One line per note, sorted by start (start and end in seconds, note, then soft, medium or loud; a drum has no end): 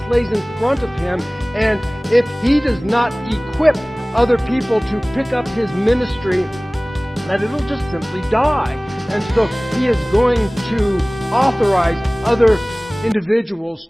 0.00 0.33 B3 medium
0.00 0.13 D4 medium
0.00 0.55 G4 medium
0.00 0.34 B4 medium
0.13 0.31 G1 medium
0.13 0.24 C4 medium
0.13 kick medium
0.13 closed hi-hat medium
0.24 1.19 D4 soft
0.33 0.51 G1 loud
0.33 0.76 B3 medium
0.33 0.78 A4 medium
0.33 snare loud
0.33 closed hi-hat loud
0.54 0.72 G1 medium
0.54 0.66 F4 medium
0.54 open hi-hat medium
0.66 1.61 G4 medium
0.76 0.94 G1 medium
0.76 0.97 B3 medium
0.76 1.22 G4 medium
0.76 kick medium
0.76 closed hi-hat medium
0.98 1.15 G1 medium
0.98 1.40 B3 medium
0.98 kick medium
0.98 closed hi-hat medium
1.19 1.37 G1 medium
1.19 1.82 D4 medium
1.19 1.62 B4 loud
1.19 snare loud
1.19 closed hi-hat medium
1.40 1.58 G1 medium
1.40 2.04 B3 medium
1.40 kick medium
1.40 snare soft
1.40 closed hi-hat medium
1.62 1.79 G1 medium
1.62 2.26 G4 medium
1.62 2.02 B4 medium
1.62 kick medium
1.62 closed hi-hat medium
1.83 2.01 G1 medium
1.83 2.51 D4 soft
1.83 kick medium
1.83 closed hi-hat medium
2.04 2.22 G1 medium
2.04 2.52 B3 medium
2.04 2.48 B4 medium
2.04 snare loud
2.04 closed hi-hat loud
2.25 2.47 G1 medium
2.25 3.33 G4 medium
2.25 open hi-hat medium
2.46 2.64 C2 medium
2.46 2.78 C3 medium
2.46 4.17 E3 medium
2.46 2.79 G3 medium
2.46 2.79 C4 medium
2.46 2.78 E4 medium
2.46 2.77 G4 medium
2.46 2.77 C5 loud
2.46 kick loud
2.46 closed hi-hat medium
2.68 2.86 C2 medium
2.68 3.11 C4 soft
2.68 kick medium
2.68 closed hi-hat medium
2.78 3.11 C4 soft
2.78 3.11 E4 soft
2.78 3.11 G4 soft
2.89 3.07 C2 medium
2.89 3.53 E4 medium
2.89 3.33 A4 loud
2.89 snare loud
2.89 closed hi-hat medium
3.09 3.28 C2 medium
3.09 3.43 G3 medium
3.09 3.75 C4 medium
3.09 3.43 C4 medium
3.09 3.43 E4 medium
3.09 closed hi-hat medium
3.14 3.42 G4 medium
3.31 3.50 C2 medium
3.31 3.97 G4 medium
3.31 3.77 B4 medium
3.31 kick medium
3.31 closed hi-hat medium
3.43 3.75 C4 soft
3.43 3.75 E4 soft
3.43 3.75 G4 soft
3.53 3.71 C2 medium
3.53 4.61 E4 medium
3.53 kick medium
3.53 closed hi-hat medium
3.74 3.92 C2 medium
3.74 3.96 G3 medium
3.74 3.97 C4 medium
3.74 4.39 C4 medium
3.74 3.97 E4 medium
3.74 3.97 G4 medium
3.74 4.18 A4 medium
3.74 snare loud
3.74 closed hi-hat loud
3.96 4.14 C2 medium
3.96 4.16 G3 medium
3.96 4.17 C4 medium
3.96 4.17 E4 medium
3.96 5.04 G4 medium
3.96 4.18 G4 medium
3.96 open hi-hat medium
4.17 4.35 C2 medium
4.17 4.49 C3 medium
4.17 5.89 E3 medium
4.17 4.50 G3 medium
4.17 4.50 C4 medium
4.17 4.49 E4 medium
4.17 4.58 G4 medium
4.17 4.48 G4 medium
4.17 kick medium
4.17 closed hi-hat medium
4.39 4.56 C2 medium
4.39 4.82 C4 medium
4.39 kick medium
4.39 closed hi-hat medium
4.49 4.81 C4 soft
4.49 4.81 E4 soft
4.49 4.81 G4 medium
4.59 4.77 C2 medium
4.59 5.25 E4 medium
4.59 5.06 G4 medium
4.59 snare loud
4.59 closed hi-hat medium
4.81 4.99 C2 medium
4.81 5.13 G3 soft
4.81 5.14 C4 medium
4.81 5.46 C4 medium
4.81 5.13 E4 medium
4.81 5.12 G4 medium
4.81 kick medium
4.81 closed hi-hat medium
5.03 5.21 C2 medium
5.03 5.47 E4 medium
5.03 5.68 G4 medium
5.03 kick medium
5.03 closed hi-hat medium
5.13 5.45 C4 soft
5.13 5.46 E4 soft
5.13 5.45 G4 medium
5.25 5.42 C2 medium
5.25 5.94 E4 medium
5.25 closed hi-hat medium
5.45 5.63 C2 loud
5.45 5.65 G3 soft
5.45 5.67 C4 medium
5.45 5.89 C4 medium
5.45 5.67 E4 medium
5.45 5.88 G4 medium
5.45 5.68 G4 medium
5.45 snare loud
5.45 closed hi-hat medium
5.66 5.85 C2 medium
5.66 5.88 G3 medium
5.66 5.89 C4 medium
5.66 5.89 E4 medium
5.66 6.74 G4 medium
5.66 5.88 G4 medium
5.66 open hi-hat medium
5.88 6.06 G1 loud
5.88 6.20 G2 medium
5.88 6.20 D3 medium
5.88 6.20 G3 medium
5.88 6.20 B3 medium
5.88 6.11 B3 medium
5.88 6.19 D4 medium
5.88 6.18 G4 medium
5.88 6.33 B4 medium
5.88 kick loud
5.88 closed hi-hat medium
6.09 6.27 G1 medium
6.09 6.53 B3 medium
6.09 kick medium
6.09 closed hi-hat medium
6.19 6.51 G3 soft
6.19 6.51 B3 soft
6.19 6.52 D4 soft
6.19 6.52 G4 medium
6.31 6.49 G1 medium
6.31 6.95 D4 medium
6.31 6.76 G4 medium
6.31 snare medium
6.31 closed hi-hat medium
6.52 6.69 G1 medium
6.52 6.84 G3 medium
6.52 6.84 B3 medium
6.52 7.16 B3 medium
6.52 6.84 D4 medium
6.52 6.83 G4 medium
6.52 snare soft
6.52 closed hi-hat medium
6.73 6.91 G1 medium
6.73 7.37 G4 medium
6.73 7.17 B4 medium
6.73 kick medium
6.73 closed hi-hat medium
6.84 7.15 G3 soft
6.84 7.16 B3 soft
6.84 7.17 D4 soft
6.84 7.16 G4 medium
6.95 7.13 G1 medium
6.95 8.00 D4 soft
6.95 kick medium
6.95 closed hi-hat medium
7.16 7.33 G1 medium
7.16 7.36 G3 medium
7.16 7.58 B3 medium
7.16 7.37 B3 medium
7.16 7.38 D4 medium
7.16 7.56 G4 medium
7.16 7.38 G4 medium
7.16 snare loud
7.16 closed hi-hat loud
7.37 7.55 G1 loud
7.37 7.58 G3 medium
7.37 7.58 B3 medium
7.37 7.59 D4 medium
7.37 8.44 G4 medium
7.37 7.59 G4 medium
7.37 open hi-hat medium
7.58 7.76 G1 medium
7.58 7.91 G2 medium
7.58 7.91 D3 medium
7.58 7.91 G3 medium
7.58 7.80 B3 medium
7.58 7.91 B3 medium
7.58 7.91 D4 medium
7.58 8.05 G4 medium
7.58 7.90 G4 medium
7.58 kick loud
7.58 closed hi-hat medium
7.80 7.97 G1 loud
7.80 8.23 B3 medium
7.80 kick medium
7.80 closed hi-hat medium
7.91 8.21 G3 soft
7.91 8.23 B3 soft
7.91 8.23 D4 soft
7.91 8.23 G4 medium
8.01 8.19 G1 medium
8.01 8.65 D4 medium
8.01 8.48 B4 medium
8.01 snare loud
8.01 closed hi-hat medium
8.23 8.40 G1 medium
8.23 8.55 G3 medium
8.23 8.87 B3 medium
8.23 8.55 B3 medium
8.23 8.55 D4 medium
8.23 8.54 G4 medium
8.23 kick medium
8.23 closed hi-hat medium
8.44 8.61 G1 medium
8.44 9.10 G4 medium
8.44 9.09 G4 medium
8.44 kick medium
8.44 closed hi-hat medium
8.55 8.85 G3 soft
8.55 8.86 B3 soft
8.55 8.87 D4 soft
8.55 8.87 G4 soft
8.66 8.83 G1 medium
8.66 8.77 C4 medium
8.66 kick medium
8.66 closed hi-hat medium
8.77 9.34 D4 soft
8.87 9.05 G1 medium
8.87 9.07 G3 medium
8.87 9.08 B3 medium
8.87 10.16 B3 medium
8.87 9.08 D4 medium
8.87 9.09 G4 medium
8.87 snare medium
8.98 snare medium
9.07 9.25 G1 medium
9.07 9.29 G3 medium
9.07 9.30 B3 medium
9.07 9.30 D4 medium
9.07 9.74 G4 medium
9.07 9.31 G4 medium
9.07 9.33 A4 medium
9.07 snare medium
9.19 snare medium
9.29 9.47 C2 loud
9.29 11.00 E3 medium
9.29 9.54 B4 medium
9.29 kick loud
9.29 crash loud
9.51 9.68 C2 medium
9.51 9.94 E4 medium
9.51 10.16 C5 loud
9.51 hi-hat pedal medium
9.51 open hi-hat medium
9.72 9.90 C2 loud
9.72 10.79 G4 medium
9.72 snare loud
9.72 clap medium
9.72 hi-hat pedal medium
9.72 open hi-hat medium
9.93 10.11 C2 loud
9.93 10.05 D4 medium
9.93 kick medium
9.93 snare soft
9.93 hi-hat pedal medium
9.93 open hi-hat medium
10.05 10.36 E4 medium
10.14 10.32 C2 loud
10.14 10.58 B3 medium
10.14 10.46 B4 medium
10.14 kick medium
10.14 hi-hat pedal medium
10.14 open hi-hat medium
10.36 10.53 C2 loud
10.36 11.20 E4 medium
10.36 kick medium
10.36 clap medium
10.36 hi-hat pedal medium
10.36 open hi-hat medium
10.57 10.74 C2 loud
10.57 11.84 B3 medium
10.57 10.82 B4 medium
10.57 snare loud
10.57 clap loud
10.57 hi-hat pedal medium
10.57 open hi-hat loud
10.78 10.96 C2 loud
10.78 11.42 G4 medium
10.78 12.48 G4 loud
10.78 kick medium
10.78 hi-hat pedal medium
10.78 open hi-hat medium
10.99 11.17 C2 loud
10.99 12.48 E3 medium
10.99 kick loud
10.99 hi-hat pedal medium
10.99 open hi-hat medium
11.20 11.38 C2 loud
11.20 11.62 E4 medium
11.20 hi-hat pedal medium
11.20 open hi-hat medium
11.41 11.59 C2 loud
11.41 12.72 G4 medium
11.41 snare loud
11.41 clap medium
11.41 hi-hat pedal medium
11.41 open hi-hat medium
11.62 11.80 C2 medium
11.62 12.05 E4 medium
11.62 hi-hat pedal medium
11.62 open hi-hat medium
11.84 12.01 C2 loud
11.84 12.27 B3 medium
11.84 kick medium
11.84 hi-hat pedal medium
11.84 open hi-hat medium
12.04 12.23 C2 loud
12.04 12.53 E4 medium
12.04 kick loud
12.04 clap medium
12.04 hi-hat pedal medium
12.04 open hi-hat medium
12.26 12.48 C2 loud
12.26 12.72 B3 medium
12.26 snare loud
12.26 clap medium
12.26 hi-hat pedal medium
12.26 open hi-hat loud
12.47 12.83 G1 loud
12.47 12.67 F3 medium
12.47 12.93 B4 loud
12.47 kick loud
12.47 hi-hat pedal medium
12.47 open hi-hat medium
12.69 13.12 F3 medium
12.69 hi-hat pedal medium
12.69 open hi-hat medium
12.90 13.08 G1 medium
12.90 13.12 D4 medium
12.90 13.12 A4 medium
12.90 hi-hat pedal medium
12.90 open hi-hat medium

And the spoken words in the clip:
lays in front of him, and if he does not equip other people to pick up his ministry, that it'll just simply die. And so he is going to authorize other individuals